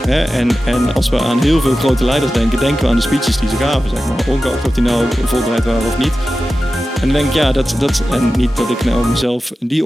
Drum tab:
RD |x---x---x---x---|x---x---x---x---|x---x---x---x---|x---x---x---x---|
HH |xxoxxxoxxxoxxxox|xxoxxxoxxxoxxxox|xxoxxxoxxxoxxxox|xxoxxxoxxxoxxxox|
SD |----o-----o-o---|----o-------o---|----o-----o-o---|----o-------o---|
BD |o---o---o---o---|o---o---o---o---|o---o---o---o---|o---o---o---o---|

RD |x---x---x---x---|
HH |xxoxxxoxxxoxxxox|
SD |----o-----o-o---|
BD |o---o---o---o---|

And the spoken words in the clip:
Hè? En, en als we aan heel veel grote leiders denken, denken we aan de speeches die ze gaven, zeg maar. Ongeacht of die nou voorbereid waren of niet. En dan denk ik, ja, dat, dat, en niet dat ik nou mezelf in die